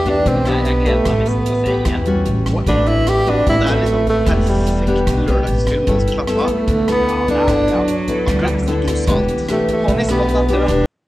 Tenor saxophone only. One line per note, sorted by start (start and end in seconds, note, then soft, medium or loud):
0.00 0.10 G4 medium
0.09 0.29 D4 medium
0.27 0.50 C4 medium
0.48 0.89 B3 medium
0.88 1.30 A3 medium
1.29 2.08 B3 medium
2.69 2.89 D4 medium
2.88 3.10 E4 medium
3.08 3.31 G4 loud
3.30 3.48 D4 loud
3.49 3.71 E4 loud
3.70 4.09 A3 loud
4.09 4.51 A3 medium
4.49 5.28 G3 medium
6.34 6.43 A3 medium
6.43 6.53 B3 medium
6.52 6.90 A3 medium
6.92 7.27 B3 medium
7.31 8.05 D4 medium
9.51 9.69 A3 medium
9.72 10.08 A3 medium
10.11 10.54 B3 medium
10.53 10.86 D4 medium